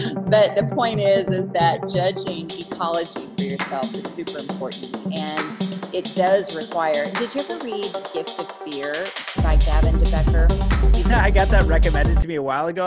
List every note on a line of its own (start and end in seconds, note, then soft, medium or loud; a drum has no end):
0.05 0.09 A#3 medium
0.16 0.20 G3 loud
0.27 0.31 G3 medium
0.27 mid tom medium
0.49 0.54 G4 medium
0.61 0.65 A#3 medium
0.61 mid tom medium
0.72 0.76 G3 loud
0.83 0.87 G3 medium
0.94 mid tom medium
1.05 1.09 G4 medium
1.16 1.20 A#3 medium
1.27 1.31 G3 loud
1.27 mid tom medium
1.38 1.42 G3 medium
1.60 1.65 G4 medium
1.60 mid tom medium
1.72 1.76 A#3 medium
1.83 1.87 G3 loud
1.94 1.98 G3 medium
1.94 mid tom medium
2.16 2.20 G4 medium
2.27 2.31 G3 loud
2.27 kick loud
2.27 closed hi-hat medium
2.27 tambourine soft
2.38 2.43 G3 medium
2.49 open hi-hat loud
2.49 tambourine medium
2.61 2.65 G4 medium
2.61 closed hi-hat medium
2.61 tambourine soft
2.71 2.76 A#3 medium
2.71 kick loud
2.71 closed hi-hat medium
2.71 tambourine soft
2.83 2.87 G3 loud
2.94 2.98 G3 medium
2.94 open hi-hat medium
2.94 tambourine medium
3.05 closed hi-hat medium
3.05 tambourine soft
3.16 3.20 G4 medium
3.16 kick loud
3.16 closed hi-hat medium
3.16 tambourine soft
3.27 3.31 A#3 medium
3.38 3.42 G3 loud
3.38 open hi-hat loud
3.38 tambourine medium
3.50 3.54 G3 medium
3.50 closed hi-hat medium
3.50 tambourine soft
3.60 kick loud
3.60 clap loud
3.60 closed hi-hat medium
3.60 tambourine soft
3.72 3.76 G4 medium
3.83 3.87 A#3 medium
3.83 open hi-hat medium
3.83 tambourine medium
3.94 3.98 G3 loud
3.94 closed hi-hat medium
3.94 tambourine soft
4.05 4.09 G3 medium
4.05 kick loud
4.05 closed hi-hat medium
4.05 tambourine soft
4.27 4.31 G4 medium
4.27 kick medium
4.27 open hi-hat loud
4.27 tambourine medium
4.39 4.43 A#3 medium
4.39 closed hi-hat medium
4.39 tambourine soft
4.49 4.54 G3 loud
4.49 kick loud
4.49 closed hi-hat medium
4.49 tambourine soft
4.61 4.65 G3 medium
4.72 open hi-hat loud
4.72 tambourine medium
4.83 4.87 G4 medium
4.83 closed hi-hat medium
4.83 tambourine soft
4.94 4.98 A#3 medium
4.94 kick loud
4.94 closed hi-hat medium
4.94 tambourine soft
5.05 5.09 G3 loud
5.16 5.20 G3 medium
5.16 open hi-hat loud
5.16 tambourine medium
5.28 closed hi-hat medium
5.28 tambourine soft
5.38 5.42 G4 medium
5.38 kick loud
5.38 clap loud
5.38 closed hi-hat medium
5.38 tambourine soft
5.50 5.54 A#3 medium
5.60 5.65 G3 loud
5.60 open hi-hat medium
5.60 tambourine medium
5.72 5.76 G3 medium
5.72 closed hi-hat medium
5.72 tambourine soft
5.83 kick loud
5.83 closed hi-hat medium
5.83 tambourine soft
5.94 5.98 G4 medium
6.05 6.09 A#3 medium
6.05 open hi-hat loud
6.05 tambourine medium
6.16 6.20 G3 medium
6.16 closed hi-hat medium
6.16 tambourine soft
6.27 6.31 G3 medium
6.27 kick loud
6.27 closed hi-hat medium
6.27 tambourine soft
6.49 6.54 G4 medium
6.49 open hi-hat loud
6.49 tambourine medium
6.61 6.65 A#3 medium
6.61 closed hi-hat medium
6.61 tambourine soft
6.72 kick loud
6.72 closed hi-hat medium
6.72 tambourine soft
6.83 6.87 G4 medium
6.94 6.98 A#3 medium
6.94 open hi-hat loud
6.94 tambourine medium
7.05 7.09 G3 loud
7.05 closed hi-hat medium
7.05 tambourine soft
7.16 7.20 G3 medium
7.16 kick loud
7.16 clap loud
7.16 closed hi-hat medium
7.16 tambourine soft
7.38 7.42 G4 medium
7.38 open hi-hat loud
7.38 tambourine medium
7.50 7.54 A#3 medium
7.50 closed hi-hat medium
7.50 tambourine soft
7.60 kick loud
7.60 closed hi-hat medium
7.60 tambourine soft
7.72 7.76 G4 medium
7.83 7.87 A#3 medium
7.83 kick medium
7.83 open hi-hat loud
7.83 tambourine medium
7.94 7.98 G3 loud
7.94 closed hi-hat medium
7.94 tambourine soft
8.05 kick loud
8.05 closed hi-hat medium
8.05 tambourine soft
8.16 8.20 G4 medium
8.27 8.31 A#3 medium
8.27 open hi-hat loud
8.27 tambourine medium
8.39 8.43 G3 loud
8.39 closed hi-hat medium
8.39 tambourine soft
8.49 kick loud
8.49 closed hi-hat medium
8.49 tambourine soft
8.61 8.65 G4 medium
8.72 open hi-hat loud
8.72 tambourine medium
8.83 8.87 G4 medium
8.83 closed hi-hat medium
8.83 tambourine soft
8.94 snare medium
9.05 snare medium
9.16 snare medium
9.28 snare medium
9.38 9.42 G3 loud
9.38 kick loud
9.38 closed hi-hat medium
9.38 ride medium
9.38 tambourine soft
9.38 crash loud
9.50 9.60 G1 medium
9.50 9.54 G3 medium
9.50 mid tom medium
9.50 tambourine soft
9.61 open hi-hat loud
9.61 ride medium
9.61 tambourine medium
9.72 9.82 G1 medium
9.72 9.76 G4 medium
9.72 closed hi-hat medium
9.72 tambourine soft
9.83 9.87 A#3 medium
9.83 kick loud
9.83 closed hi-hat medium
9.83 mid tom medium
9.83 ride medium
9.83 tambourine soft
9.94 10.05 G1 medium
9.94 9.98 G3 loud
9.94 tambourine soft
10.05 10.09 G3 medium
10.05 open hi-hat loud
10.05 ride medium
10.05 tambourine medium
10.16 10.27 G1 medium
10.16 closed hi-hat medium
10.16 mid tom medium
10.16 tambourine soft
10.27 10.31 G4 medium
10.27 kick loud
10.27 closed hi-hat medium
10.27 ride medium
10.27 tambourine soft
10.39 10.49 G1 medium
10.39 10.43 A#3 medium
10.39 tambourine soft
10.49 10.54 G3 loud
10.49 kick medium
10.49 open hi-hat loud
10.49 mid tom medium
10.49 ride medium
10.49 tambourine medium
10.61 10.71 G1 medium
10.61 10.65 G3 medium
10.61 closed hi-hat medium
10.61 tambourine soft
10.72 kick loud
10.72 clap loud
10.72 closed hi-hat medium
10.72 ride medium
10.72 tambourine soft
10.83 10.94 G1 medium
10.83 10.87 G4 medium
10.83 mid tom medium
10.83 tambourine soft
10.94 10.98 A#3 medium
10.94 open hi-hat medium
10.94 ride medium
10.94 tambourine medium
11.05 11.16 G1 medium
11.05 11.09 G3 loud
11.05 closed hi-hat medium
11.05 tambourine soft
11.16 11.20 G3 medium
11.16 kick loud
11.16 closed hi-hat medium
11.16 mid tom medium
11.16 ride medium
11.16 tambourine soft
11.28 11.38 G1 medium
11.28 tambourine soft
11.38 11.42 G4 medium
11.38 kick medium
11.38 open hi-hat loud
11.38 ride medium
11.38 tambourine medium
11.50 11.60 G1 medium
11.50 11.54 A#3 medium
11.50 closed hi-hat medium
11.50 mid tom medium
11.50 tambourine soft
11.60 11.65 G3 loud
11.60 kick loud
11.60 closed hi-hat medium
11.60 ride medium
11.60 tambourine soft
11.72 11.83 G1 medium
11.72 11.76 G3 medium
11.72 tambourine soft
11.83 open hi-hat loud
11.83 mid tom medium
11.83 ride medium
11.83 tambourine medium
11.94 12.05 G1 medium
11.94 11.98 G4 medium
11.94 closed hi-hat medium
11.94 tambourine soft
12.05 12.09 A#3 medium
12.05 kick loud
12.05 closed hi-hat medium
12.05 ride medium
12.05 tambourine soft
12.16 12.22 G1 medium
12.16 12.20 G3 loud
12.16 mid tom medium
12.16 tambourine soft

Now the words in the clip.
But the point is, is that judging ecology for yourself is super important. And it does require, did you ever read Gift of Fear by Gavin de Becker? He's I got that recommended to me a while ago.